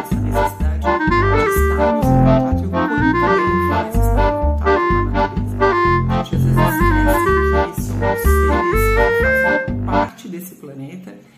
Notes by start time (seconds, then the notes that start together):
0.11 G1
0.34 G3 A#3 D4
0.60 D2
0.83 G3 A#3 D4 F4
1.00 D#4
1.07 G1 F4
1.22 G4
1.30 G3 A#3 D4 A4
1.47 G4
1.56 D2
1.78 G3 A#3 D4
2.02 F1 C4
2.24 F3 A3 C4
2.51 F2
2.72 F3 A3 C4 D#4
2.88 D4
2.98 A#1 D#4
3.14 F4
3.22 F3 A#3 D4
3.27 G4
3.38 F4
3.47 F2
3.69 F3 A3 A#3 D4
3.93 G1 A#3
4.16 G3 A#3 D4
4.42 D2
4.65 G3 A#3 D4 G4
4.76 F4
4.90 G1
5.13 G3 A#3 D4
5.37 G1
5.59 G3 A#3 D4 G4
5.72 F4
5.85 F1
6.08 F3 A3 C4
6.33 F1
6.56 F3 A3 D#4 F4
6.67 D#4
6.80 G1 F4
6.91 D#4
7.05 G3 A#3 D4
7.14 F4
7.26 D2 G4
7.36 F4 G4
7.52 G3 A#3 D4
7.77 G1
8.00 G3 A#3 D4 A#4
8.24 D2 G4
8.48 G3 A#3 D4 F4
8.73 G1 A4
8.95 G3 A#3 D4 A#4
9.20 D2 C5
9.44 G3 A#3 D4
9.68 G1
9.91 G3 A#3 D4